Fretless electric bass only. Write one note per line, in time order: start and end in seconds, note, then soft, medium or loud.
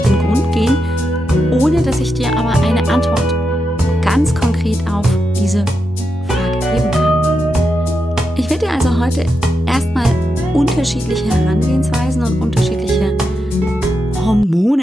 0.04 1.26 E2 medium
1.29 1.88 D#2 medium
1.91 2.51 B1 medium
2.54 3.75 E2 medium
3.79 4.38 E2 medium
4.41 5.01 E2 medium
5.04 6.25 F#2 medium
6.30 6.89 B1 medium
6.93 7.52 D#2 medium
7.56 8.77 E2 medium
8.80 9.40 E2 loud
9.43 10.02 E2 medium
10.05 10.35 E2 medium
10.37 11.27 B1 medium
11.31 12.57 D#2 medium
12.57 12.87 C#2 medium
12.88 13.78 C#2 medium
13.82 14.43 B1 medium